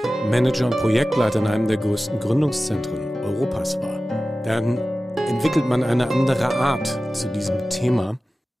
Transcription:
0.03 D3 F#3 C4 D4 F#4 C5
0.46 C4
0.53 B4
0.71 F#3 D5
1.12 D4 C5
1.40 A2 C4
1.80 D4
1.97 B4
2.08 F#3
2.48 F#4
2.73 D3 D4
3.15 C4
3.42 F#3
3.82 D4
4.09 A2 C4
4.51 D4
4.76 F#3
5.17 F#4 G#4
5.43 D3 D4 C5
5.85 C4
6.10 F#3 C5
6.50 D4 D5
6.80 A2 C4
7.20 D4
7.46 F#3
7.88 F#4

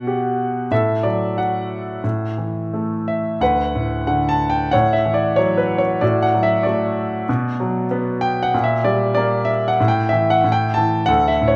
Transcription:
Already playing: B2 F#4 F#5
0.07 G4
0.71 A2 A4 E5
1.03 F#3 D5
1.37 F#4 F#5
2.04 A2
2.38 E3
2.74 A3
3.08 E5
3.41 D2 B4 F#5
3.75 A2
4.07 D3 F#5
4.29 A5
4.50 G5
4.71 A2 C#5 F#5
4.93 E5
5.05 E3
5.14 D5
5.36 F#3 C#5
5.57 B4
5.78 C#5
6.01 A2 F#4 D5
6.23 F#5
6.34 F#3
6.43 E5
6.63 A3 F#4 D5
7.29 B2
7.60 F#3
7.91 B3
8.21 G5
8.43 F#5
8.54 A#2
8.64 E5
8.84 G3 D5
9.15 A#3 D5
9.45 E5
9.68 F#5
9.80 A2
9.88 G5
10.09 E3 E5
10.30 F#5
10.44 A2
10.52 G5
10.74 E3 A5
11.06 D2 A4 F#5
11.28 E5
11.42 A2
11.48 C#5

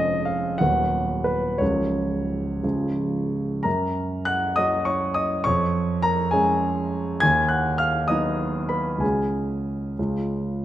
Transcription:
Already playing: F1 F2 G#3 C#4 G#4 D#5
0.25 F5
0.58 D#1 D#2 F#3 B3 B4 F#5
1.24 B4
1.58 C#1 C#2 F#3 C#4 A#4 C#5
2.63 C#1 C#2 F3 C#4 G#4
3.63 F#2 A#4 A#5
4.25 F#5 F#6
4.56 F#3 C#4 F#4 D#5 D#6
4.85 C#5 C#6
5.14 D#5 D#6
5.44 F2 C#5 C#6
6.02 A#4 A#5
6.31 G#3 C#4 G#4 G#5
7.20 D#2 G#5 G#6
7.49 F#5 F#6
7.78 F5 F6
8.08 F#3 B3 D#4 D#5 D#6
8.69 B4 B5
8.98 C#2 G#5
9.02 G#3 C#4 F#4 G#4
9.99 C#2 G#3 C#4 F4

